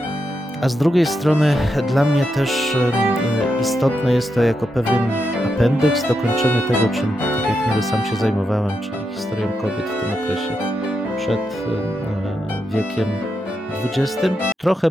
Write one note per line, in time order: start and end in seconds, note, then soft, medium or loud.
0.03 1.02 G2 soft
0.03 0.49 D3 soft
0.03 0.85 B3 soft
0.03 0.54 G5 medium
0.29 0.70 B3 soft
0.55 0.63 D3 soft
0.55 0.96 D3 soft
0.80 1.04 E3 soft
0.80 1.04 D4 soft
1.04 1.51 G1 soft
1.04 1.51 G2 soft
1.04 1.49 B3 soft
1.04 1.54 B3 soft
1.04 1.49 D4 soft
1.04 1.13 G4 medium
1.04 1.49 G4 soft
1.04 1.12 G5 medium
1.28 1.37 E4 medium
1.28 1.54 E5 medium
1.52 1.98 G1 soft
1.52 1.98 G2 soft
1.52 2.01 A3 soft
1.52 1.96 C4 soft
1.52 1.61 D4 soft
1.52 1.96 E4 soft
1.52 1.96 A4 soft
1.52 1.75 D5 medium
1.76 1.99 C4 medium
1.76 1.98 C5 medium
1.99 2.90 F#1 soft
1.99 2.90 F#2 medium
1.99 2.48 D4 soft
1.99 2.24 D4 medium
1.99 2.21 D5 medium
2.22 2.49 E4 medium
2.22 2.30 E5 medium
2.46 2.92 C4 medium
2.46 2.89 C4 soft
2.46 2.89 D4 soft
2.46 2.92 F#4 medium
2.46 2.89 A4 soft
2.46 2.92 F#5 medium
2.92 3.38 G1 medium
2.92 3.38 G2 medium
2.92 3.36 B3 soft
2.92 3.39 B3 medium
2.92 3.36 D4 soft
2.92 3.18 G4 medium
2.92 3.36 G4 soft
2.92 3.01 G5 loud
3.15 3.40 D4 medium
3.15 3.42 D5 medium
3.39 3.87 C2 medium
3.39 3.87 C3 soft
3.39 3.63 A3 medium
3.39 3.84 A3 soft
3.39 3.89 C4 medium
3.39 3.85 E4 soft
3.39 3.85 A4 soft
3.39 3.89 C5 medium
3.64 3.72 A3 medium
3.88 4.36 D2 soft
3.88 4.35 D3 soft
3.88 4.39 G3 medium
3.88 4.37 B3 medium
3.88 4.33 B3 soft
3.88 4.33 D4 soft
3.88 4.34 G4 soft
3.88 4.37 B4 medium
4.37 4.84 D2 soft
4.37 4.84 D3 soft
4.37 4.65 F#3 soft
4.37 4.82 A3 soft
4.37 4.82 D4 soft
4.37 4.82 F#4 soft
4.84 5.32 G1 soft
4.84 5.32 G2 soft
4.84 5.29 B3 soft
4.84 5.35 B3 soft
4.84 5.30 D4 soft
4.84 5.07 G4 medium
4.84 5.30 G4 soft
4.84 4.94 G5 medium
5.08 5.34 E4 medium
5.08 5.35 E5 medium
5.33 5.80 G1 soft
5.33 5.80 G2 medium
5.33 5.82 A3 soft
5.33 5.77 C4 soft
5.33 5.56 D4 medium
5.33 5.77 E4 soft
5.33 5.78 A4 soft
5.33 5.56 D5 medium
5.57 5.81 C4 medium
5.57 5.65 C5 medium
5.80 6.71 F#1 soft
5.80 6.71 F#2 medium
5.80 6.75 C4 medium
5.80 6.02 D4 medium
5.80 6.03 D5 medium
6.03 6.27 E4 medium
6.03 6.12 E5 medium
6.25 6.70 C4 soft
6.25 6.70 D4 soft
6.25 6.71 F#4 medium
6.25 6.70 A4 medium
6.25 6.72 F#5 loud
6.72 7.20 G1 medium
6.72 7.20 G2 medium
6.72 7.17 B3 soft
6.72 7.22 B3 medium
6.72 7.17 D4 soft
6.72 6.80 E4 medium
6.72 7.17 G4 soft
6.72 6.81 E5 loud
6.96 7.04 D4 medium
6.96 7.04 D5 medium
7.19 7.69 D2 medium
7.19 7.69 D3 medium
7.19 7.66 C4 soft
7.19 7.71 C4 medium
7.19 7.66 D4 soft
7.19 7.45 F#4 medium
7.19 7.67 A4 soft
7.19 7.46 F#5 loud
7.44 7.70 A4 medium
7.44 7.73 A5 medium
7.69 8.66 G1 soft
7.69 8.66 G2 medium
7.69 8.49 B3 medium
7.69 8.19 G4 medium
7.69 8.21 G5 medium
8.19 8.65 B3 soft
8.19 8.65 D4 soft
8.19 8.66 G4 soft
8.68 8.92 G2 soft
8.68 9.19 B3 soft
8.68 9.17 D4 soft
8.68 8.77 G5 medium
8.91 9.14 B3 soft
8.91 9.14 D4 soft
8.91 9.14 G4 soft
8.91 9.01 E5 soft
9.16 9.40 G2 soft
9.16 9.67 A3 soft
9.16 9.66 E4 soft
9.16 9.43 D5 soft
9.40 9.62 C4 soft
9.40 9.62 E4 soft
9.40 9.62 A4 soft
9.40 9.67 C5 medium
9.63 9.87 F#2 soft
9.63 10.12 C4 soft
9.63 10.12 F#4 medium
9.63 9.87 D5 medium
9.88 10.31 C4 soft
9.88 10.32 D4 soft
9.88 10.32 A4 soft
9.88 10.14 E5 medium
10.10 10.59 C4 medium
10.10 10.57 A4 medium
10.10 10.59 F#5 medium
10.36 10.57 C4 soft
10.36 10.57 D4 soft
10.36 10.57 A4 soft
10.57 10.82 G2 soft
10.57 11.08 B3 soft
10.57 11.06 D4 medium
10.57 10.68 G5 medium
10.82 11.03 B3 soft
10.82 11.03 D4 soft
10.82 11.03 G4 soft
10.82 10.92 D5 medium
11.04 11.28 C2 soft
11.04 11.56 A3 soft
11.04 11.53 E4 medium
11.04 11.55 C5 medium
11.29 11.51 A3 soft
11.29 11.51 E4 soft
11.29 11.51 A4 soft
11.53 11.77 D2 soft
11.53 12.03 G3 soft
11.53 12.25 D4 soft
11.53 12.02 B4 medium
11.77 11.99 B3 soft
11.77 12.00 D4 soft
11.77 12.00 G4 soft
12.02 12.25 D2 soft
12.02 12.30 F#3 soft
12.25 12.47 A3 soft
12.25 12.47 D4 soft
12.25 12.47 F#4 soft
12.49 12.74 G2 soft
12.49 13.42 B3 soft
12.49 12.57 G5 medium
12.73 12.96 B3 soft
12.73 12.96 D4 soft
12.73 12.96 G4 soft
12.73 13.01 E5 medium
12.97 13.21 G2 soft
12.97 13.42 E4 soft
12.97 13.25 D5 soft
13.21 13.43 A3 soft
13.21 13.44 E4 soft
13.21 13.44 A4 soft
13.21 13.46 C5 medium
13.45 13.69 F#2 soft
13.45 13.92 A3 soft
13.45 13.92 F#4 soft
13.45 13.54 D5 medium
13.70 14.13 C4 soft
13.70 14.13 D4 soft
13.70 14.13 A4 soft
13.70 13.95 E5 medium
13.93 14.41 A3 soft
13.93 14.39 A4 medium
13.93 14.16 F#5 medium
14.17 14.38 C4 soft
14.17 14.38 D4 soft
14.17 14.38 A4 soft
14.17 14.25 D5 medium
14.39 14.52 G2 medium
14.39 14.52 B3 medium
14.39 14.52 G4 medium
14.39 14.52 E5 loud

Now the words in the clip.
A z drugiej strony dla mnie też istotne jest to jako pewien apendyks, dokończenie tego, czym, tak jak mówię, sam się zajmowałem, czyli historią kobiet w tym okresie przed wiekiem XX. Trochę